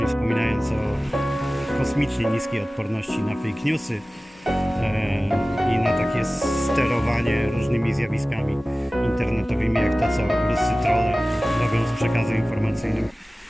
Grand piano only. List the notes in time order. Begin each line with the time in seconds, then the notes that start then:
0.02 B3 B4
0.30 F#3 B3 D#4 B4
1.13 C#4 C#5
1.68 B3 B4
2.24 C#4 C#5
3.08 F#3 B3 D#4
4.46 F#3 A#3 C#4 F#4 F#5
5.31 F#3 A#3 C#4 F4 F5
5.58 F#4 F#5
5.86 D#4 D#5
6.41 F3 G#3 C#4 C#5
6.69 C#4 C#5
7.26 F3 G#3 C#4
8.92 B3 B4
9.75 D#3 G#3 B3 D#4 D#5
10.02 F4 F5
10.30 D#4 D#5
10.57 F#4 F#5
10.86 F4 F5
11.14 D#4 D#5
11.42 C#4 C#5
12.00 F3 A#3 C#4